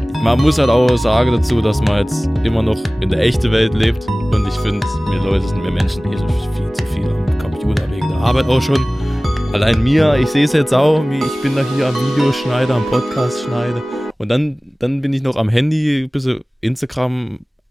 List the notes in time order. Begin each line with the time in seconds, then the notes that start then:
Already playing: D#3 A#3 C#4 F#4
0.02 C#4
0.14 D#3 C#4 D#4 F#4 A#5
0.27 D#2 C#4
0.39 C#4 D#4 F#4 G#4 C#6, kick
0.52 D#5
0.63 C#4 D#4 F#4 C#6
0.88 D#3 C#4 D#4 F#4 A#5, finger snap, kick
1.01 A#1
1.13 D#2 C#4 D#4 F#4 A#5
1.37 D#2 D#3 C#4 D#4 F#4, kick
1.50 C#4, finger snap
1.62 C#4 D#4 F#4 G#4
1.74 C#2
1.86 C#4 D#4 G#4, finger snap, kick
1.99 C#4
2.11 D#3 C#4 D#4 F#4
2.24 D#2 C#4
2.35 C#4 D#4 F#4, kick
2.48 D#5
2.60 C#4 D#4 F#4
2.85 D#3 C#4 D#4 F#4, finger snap, kick
2.97 A#1
3.09 D#2 C#4 D#4 F#4
3.34 G#1 F#3 G#3 B3 D#4 F#4 G#4 B4, kick
3.46 B3
3.58 B3 F#4 G#4
3.71 F#1
3.83 B3 F#4 G#4, finger snap, kick
3.96 B3
4.08 G#2 F#3 B3 F#4 G#4 B5
4.20 G#1 B3
4.32 B3 F#4 G#4 D#6, kick
4.45 F#5
4.57 B3 F#4 G#4 D#6
4.81 F#3 B3 F#4 G#4 B5, finger snap, kick
4.94 D#2
5.06 G#1 B3 F#4 G#4 B5
5.31 G#1 F#3 B3 F#4 G#4, kick
5.43 B3
5.55 B3 F#4 G#4 B4
5.68 F#1
5.80 B3 F#4 G#4, finger snap, kick
5.92 B3
6.05 G#2 F#3 B3 F#4 G#4
6.17 G#1 B3
6.29 B3 F#4 G#4, kick
6.42 F#5
6.54 B3 F#4 G#4
6.78 F#3 B3 F#4 G#4, finger snap, kick
6.91 D#2
7.03 G#1 B3 F#4 G#4
7.27 D#2 D#3 A#3 C#4 D#4 F#4, kick
7.40 C#4
7.52 C#4 D#4 F#4 G#4
7.65 C#2
7.77 C#4 D#4 F#4, finger snap, kick
7.89 C#4
8.01 D#3 C#4 D#4 F#4 A#5
8.14 D#2 C#4
8.26 C#4 D#4 F#4 C#6, kick
8.38 D#5
8.50 C#4 D#4 F#4 A#5
8.75 D#3 C#4 D#4 F#4 C#6, finger snap, kick
8.87 A#1
9.00 A#1 C#4 D#4 F#4 G#4
9.24 G#1 F#3 G#3 B3 D#4 F#4 G#4 B4 D#6, kick
9.37 B3, finger snap
9.49 B3 F#4 G#4
9.61 F#1
9.73 B3 G#4, finger snap, kick
9.86 B3
9.98 G#2 F#3 B3 F#4 G#4
10.10 G#1 B3
10.22 B3 F#4 G#4
10.35 F#5
10.47 B3 F#4 G#4
10.72 F#3 B3 F#4 G#4
10.96 B3 F#4 G#4
11.21 G#3 B3 D#4 F#4 G#4 B4 D#6, downlifter
11.45 B3 D#4 F#4 G#4
11.70 B3 D#4 F#4 G#4
11.95 B3 D#4 F#4 G#4 C#6
12.19 B3 D#4 F#4 B4 B5
12.44 B3 D#4 F#4 G#4
12.68 B3 D#4 F#4 G#4
12.93 B3 D#4 F#4 G#4 D#6
13.11 E6
13.18 B3 D#4 F#4 G#4 D#6
13.42 B3 D#4 F#4 G#4
13.67 B3 D#4 F#4 B4
13.91 B3 D#4 F#4 G#4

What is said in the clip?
man muss halt auch sagen dazu, dass man jetzt immer noch in der echten Welt lebt. Und ich finde, wir Leute sind, wir Menschen eh viel zu viel am Computer wegen der Arbeit auch schon. Allein mir, ich sehe es jetzt auch, ich bin da hier am Videoschneider, am Podcast schneide. Und dann, dann bin ich noch am Handy, ein bisschen Instagram